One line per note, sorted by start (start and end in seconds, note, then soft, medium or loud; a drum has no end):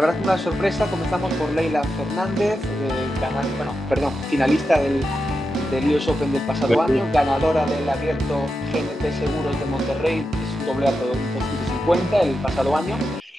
0.00 0.24 D3 medium
0.00 0.51 A3 medium
0.12 0.36 A1 medium
0.24 1.30 D3 medium
0.24 snare loud
0.24 open hi-hat medium
0.52 0.75 D2 medium
0.52 1.58 A3 medium
0.52 kick medium
0.52 open hi-hat medium
0.78 1.14 A1 medium
0.78 1.58 F#4 medium
0.78 kick medium
0.78 open hi-hat medium
1.04 1.58 D4 medium
1.04 kick medium
1.04 open hi-hat medium
1.19 1.54 B1 medium
1.30 1.57 D3 medium
1.30 snare loud
1.30 open hi-hat medium
1.57 1.70 A1 loud
1.57 1.83 A2 medium
1.57 open hi-hat soft
1.83 2.07 A1 medium
1.83 3.17 A2 medium
1.83 kick loud
1.83 open hi-hat medium
2.10 2.63 A3 medium
2.10 open hi-hat medium
2.25 2.48 A1 medium
2.36 3.42 E3 medium
2.36 snare loud
2.36 open hi-hat medium
2.63 2.87 A2 medium
2.63 3.70 A3 medium
2.63 kick medium
2.63 open hi-hat medium
2.89 3.25 F#1 medium
2.89 3.70 A4 medium
2.89 kick medium
2.89 open hi-hat medium
3.15 4.23 B3 medium
3.15 kick medium
3.15 open hi-hat medium
3.30 3.66 D2 medium
3.43 3.70 E3 medium
3.43 snare loud
3.43 open hi-hat medium
3.69 3.94 G1 medium
3.69 3.96 G2 medium
3.69 open hi-hat soft
3.96 4.20 E1 medium
3.96 5.29 G2 medium
3.96 kick loud
3.96 open hi-hat medium
4.23 4.75 B3 medium
4.23 open hi-hat medium
4.36 4.60 D2 medium
4.48 5.55 G3 medium
4.48 snare loud
4.48 open hi-hat medium
4.63 snare soft
4.75 4.99 G1 medium
4.75 5.81 B3 medium
4.75 kick medium
4.75 open hi-hat medium
5.01 5.38 D2 medium
5.01 6.10 G4 medium
5.01 kick medium
5.01 open hi-hat medium
5.28 6.10 D4 medium
5.28 kick medium
5.28 open hi-hat medium
5.42 5.78 E1 medium
5.55 6.09 G3 medium
5.55 snare loud
5.55 open hi-hat medium
5.81 5.94 E2 loud
5.81 6.09 B3 medium
5.81 open hi-hat medium
6.08 6.32 A1 medium
6.08 7.42 A2 medium
6.08 kick loud
6.08 open hi-hat medium
6.35 6.89 A3 medium
6.35 open hi-hat medium
6.47 6.72 A1 medium
6.61 7.67 E3 medium
6.61 snare loud
6.61 open hi-hat medium
6.87 7.12 A2 medium
6.87 7.95 A3 medium
6.87 kick medium
6.87 open hi-hat soft
7.13 7.50 F#1 medium
7.13 9.26 A4 medium
7.13 kick medium
7.13 open hi-hat medium
7.41 8.22 B3 medium
7.41 kick medium
7.41 open hi-hat medium
7.54 7.90 E2 medium
7.67 8.21 E3 medium
7.67 snare loud
7.67 open hi-hat medium
7.94 8.18 C#2 medium
7.94 8.48 A3 medium
7.94 open hi-hat soft
8.20 8.45 D2 medium
8.20 9.55 D3 medium
8.20 kick loud
8.20 open hi-hat medium
8.47 9.00 A3 medium
8.47 open hi-hat medium
8.61 8.85 A1 medium
8.74 9.80 F#3 medium
8.74 snare loud
8.74 open hi-hat medium
9.00 9.24 D2 medium
9.00 10.08 A3 medium
9.00 kick medium
9.00 open hi-hat medium
9.26 9.63 A1 medium
9.26 10.07 F#4 medium
9.26 kick medium
9.26 open hi-hat medium
9.53 10.07 D4 medium
9.53 kick medium
9.53 open hi-hat medium
9.65 10.02 C#2 medium
9.79 10.08 F#3 medium
9.79 snare loud
9.79 open hi-hat medium
10.06 10.18 A1 loud
10.06 10.33 A2 medium
10.06 open hi-hat soft
10.33 10.57 A1 medium
10.33 11.67 A2 medium
10.33 kick loud
10.33 open hi-hat medium
10.60 11.14 A3 medium
10.60 open hi-hat medium
10.73 10.97 A1 medium
10.86 11.94 E3 medium
10.86 snare loud
10.86 open hi-hat medium
11.14 11.38 A2 medium
11.14 12.21 A3 medium
11.14 kick medium
11.14 open hi-hat medium
11.40 11.76 F#1 medium
11.40 12.21 A4 medium
11.40 kick medium
11.40 open hi-hat medium
11.67 12.22 B3 medium
11.67 kick medium
11.67 open hi-hat medium
11.81 12.16 G#1 medium
11.94 12.21 E3 medium
11.94 snare loud
11.94 open hi-hat medium
12.21 12.45 G1 medium
12.21 12.46 G2 medium
12.21 open hi-hat medium
12.47 12.71 E1 loud
12.47 13.20 G2 medium
12.47 kick loud
12.47 open hi-hat medium
12.74 13.20 B3 medium
12.74 open hi-hat medium
12.86 13.11 D2 medium
13.00 13.20 G3 medium
13.00 snare loud
13.00 open hi-hat medium